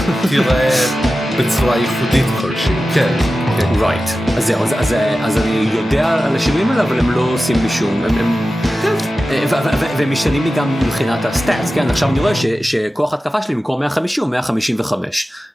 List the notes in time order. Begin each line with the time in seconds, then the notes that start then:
Already playing: A2 E3
0.08 A3
0.13 E3
0.21 muted distorted electric guitar stroke, ride, tambourine
0.35 A3, tambourine
0.40 E3
0.49 D3 A3, kick, ride
0.54 D4
0.62 D4
0.67 A3
0.75 D3 A3, ride, tambourine
0.80 D4
1.03 D3 A3, kick, snare, ride, tambourine
1.07 D4
1.29 A2 E3, ride, tambourine
1.34 A3
1.43 A3, tambourine
1.48 E3
1.57 A2 E3, kick, ride
1.61 A3
1.84 A2 E3, ride, tambourine
1.89 A3
1.98 tambourine
2.10 A2 E3, kick, snare, ride, tambourine
2.15 A3
2.24 A3
2.29 E3
2.38 muted distorted electric guitar stroke, ride, tambourine
2.51 A3
2.55 E3
2.64 E2 B2, kick, ride
2.69 E3
2.78 E3, tambourine
2.84 B2
2.91 E2, ride, tambourine
2.95 B2 E3
3.06 tambourine
3.19 E2 B2, kick, snare, tambourine
3.24 E3
3.47 E2 B2, mid tom, tambourine
3.52 E3
3.60 E3, floor tom, tambourine
3.66 B2
3.73 A2 E3 A3, kick, open hi-hat
3.86 A3
3.91 E3
4.01 tambourine
4.27 A2 E3, kick, snare, open hi-hat, tambourine
4.32 A3
4.41 A3
4.45 E3
4.57 tambourine
4.67 A3
4.71 E3
4.81 D3 A3, kick, open hi-hat, tambourine
4.86 D4
4.96 D4
5.01 A3
5.09 D3 A3
5.14 D4
5.36 D3 A3, kick, snare, open hi-hat, tambourine
5.41 D4
5.49 D4
5.54 A3
5.63 A2 E3, tambourine
5.68 A3
5.76 A3
5.81 E3
5.90 A2 E3, kick, open hi-hat
5.94 A3
6.04 A3
6.08 E3
6.18 tambourine
6.45 A2 E3, kick, snare, open hi-hat, tambourine
6.50 A3
6.58 A3
6.63 E3
6.73 tambourine
6.86 A3
6.91 E3
6.99 E2 B2, kick, open hi-hat, tambourine
7.04 E3
7.14 E3
7.19 B2
7.27 E2 B2
7.31 E3
7.54 E2 B2, kick, snare, open hi-hat, tambourine
7.58 E3
7.67 E3
7.72 B2
7.82 E2 B2, tambourine
7.86 E3
7.95 E3
7.99 B2
8.09 A2 E3, kick, open hi-hat
8.14 A3
8.22 A3
8.27 E3
8.63 A2 E3, kick, snare, open hi-hat
8.68 A3
8.77 A3
8.81 E3
9.03 A3
9.07 E3
9.17 D3 A3, kick, open hi-hat
9.22 D4
9.30 D4
9.35 A3
9.43 D3 A3
9.48 D4
9.70 D3 A3, kick, snare, open hi-hat
9.75 D4
9.85 D4
9.90 A3
9.98 A2 E3
10.02 A3
10.12 A3
10.17 E3
10.25 A2 E3, kick, open hi-hat
10.30 A3
10.38 A3
10.43 E3
10.79 A2 E3, kick, snare, open hi-hat
10.84 A3
10.92 A3
10.97 E3
11.19 A3
11.25 E3
11.35 E2 B2, kick, snare
11.40 E3
11.49 B2 E3, snare
11.61 E2 B2, high tom
11.66 E3
11.75 high tom
11.88 E2 B2, kick, mid tom
11.94 E3
12.01 E3, mid tom
12.06 B2
12.15 E2 B2 E3, kick, crash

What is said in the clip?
תיראה בצורה ייחודית כלשהי. כן כן right. אז זהו אז, אז, אז אני יודע על השינויים האלה אבל הם לא עושים לי שום הם, הם אה, ו- ו- והם משתנים לי גם מבחינת הסטאצ כן? עכשיו אני רואה ש, שכוח התקפה שלי במקום 150 הוא 155